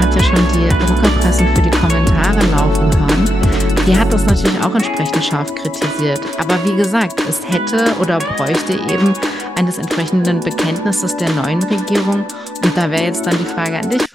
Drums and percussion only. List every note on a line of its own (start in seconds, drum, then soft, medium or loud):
0.02 closed hi-hat medium
0.19 kick loud
0.19 closed hi-hat medium
0.19 cabasa medium
0.36 snare loud
0.36 closed hi-hat medium
0.53 closed hi-hat medium
0.53 cabasa medium
0.70 kick loud
0.70 closed hi-hat medium
0.80 snare soft
0.87 closed hi-hat medium
0.87 cabasa medium
0.97 closed hi-hat soft
1.04 snare loud
1.04 closed hi-hat medium
1.21 open hi-hat medium
1.21 cabasa medium
1.39 closed hi-hat medium
1.56 kick loud
1.56 closed hi-hat medium
1.56 cabasa medium
1.73 snare loud
1.73 closed hi-hat medium
1.82 kick medium
1.90 closed hi-hat medium
1.90 cabasa medium
2.07 kick loud
2.07 closed hi-hat medium
2.24 closed hi-hat medium
2.24 cabasa medium
2.33 closed hi-hat soft
2.41 snare loud
2.41 closed hi-hat medium
2.58 closed hi-hat medium
2.58 cabasa medium
2.75 closed hi-hat loud
2.92 kick loud
2.92 closed hi-hat medium
2.92 cabasa medium
3.09 snare loud
3.09 closed hi-hat medium
3.26 closed hi-hat medium
3.26 cabasa medium
3.43 kick loud
3.43 closed hi-hat loud
3.52 snare soft
3.52 cabasa soft
3.60 closed hi-hat medium
3.60 cabasa medium
3.69 closed hi-hat soft
3.77 snare loud
3.77 closed hi-hat medium
3.86 cabasa soft
3.94 open hi-hat medium
3.94 cabasa medium
4.11 closed hi-hat loud
4.21 cabasa soft
4.28 kick loud
4.28 closed hi-hat medium
4.28 cabasa medium
4.45 snare loud
4.45 closed hi-hat medium
4.63 closed hi-hat medium
4.63 cabasa medium
4.79 closed hi-hat medium
4.79 cabasa soft
4.97 closed hi-hat medium
5.06 cabasa medium
5.14 snare loud
5.14 closed hi-hat medium
5.14 cabasa soft
5.31 closed hi-hat medium
5.48 closed hi-hat medium
5.48 cabasa medium
5.65 closed hi-hat medium
5.65 cabasa soft
5.74 cabasa medium
5.82 snare loud
5.82 closed hi-hat medium
5.99 closed hi-hat medium
6.16 closed hi-hat medium
6.16 cabasa soft
6.25 snare soft
6.33 closed hi-hat medium
6.42 cabasa medium
6.50 snare loud
6.50 closed hi-hat medium
6.50 cabasa soft
6.67 closed hi-hat medium
6.84 closed hi-hat medium
6.84 cabasa soft
7.01 closed hi-hat medium
7.01 cabasa soft
7.10 cabasa medium
7.18 snare loud
7.18 closed hi-hat medium
7.35 closed hi-hat medium
7.52 closed hi-hat medium
7.52 cabasa soft
7.69 closed hi-hat medium
7.78 cabasa medium
7.86 snare loud
7.86 closed hi-hat medium
7.86 cabasa soft
8.03 closed hi-hat medium
8.20 closed hi-hat medium
8.20 cabasa soft
8.38 closed hi-hat medium
8.38 cabasa soft
8.47 cabasa medium
8.55 snare loud
8.55 closed hi-hat medium
8.72 closed hi-hat medium
8.89 closed hi-hat medium
8.89 cabasa soft
8.98 snare soft
9.06 closed hi-hat medium
9.15 closed hi-hat soft
9.15 cabasa medium
9.23 snare loud
9.23 closed hi-hat medium
9.23 cabasa soft
9.40 closed hi-hat medium
9.57 closed hi-hat medium
9.57 cabasa soft
9.74 closed hi-hat medium
9.74 cabasa soft
9.83 cabasa medium
9.91 snare loud
9.91 closed hi-hat medium
10.00 closed hi-hat soft
10.08 closed hi-hat medium
10.25 closed hi-hat medium
10.25 cabasa soft
10.42 closed hi-hat medium
10.51 cabasa medium
10.59 snare loud
10.59 closed hi-hat medium
10.59 cabasa soft
10.76 closed hi-hat medium
10.93 closed hi-hat medium
10.93 cabasa soft
11.10 closed hi-hat medium
11.10 cabasa soft
11.19 cabasa medium
11.27 snare loud
11.27 closed hi-hat medium
11.44 closed hi-hat medium
11.61 closed hi-hat medium
11.61 cabasa soft
11.70 snare soft
11.78 closed hi-hat medium
11.87 cabasa medium
11.95 snare loud
11.95 closed hi-hat medium
11.95 cabasa soft
12.12 closed hi-hat medium
12.29 closed hi-hat medium
12.29 cabasa soft
12.47 closed hi-hat medium
12.47 cabasa soft
12.55 cabasa medium
12.63 snare loud
12.63 closed hi-hat medium
12.81 closed hi-hat medium
12.97 closed hi-hat medium
12.97 cabasa soft
13.15 closed hi-hat medium
13.24 cabasa medium
13.32 snare loud
13.32 closed hi-hat medium
13.32 cabasa soft
13.49 closed hi-hat medium
13.66 closed hi-hat medium
13.66 cabasa soft
13.83 closed hi-hat medium
13.83 cabasa soft
13.92 cabasa medium
14.00 snare loud
14.00 closed hi-hat medium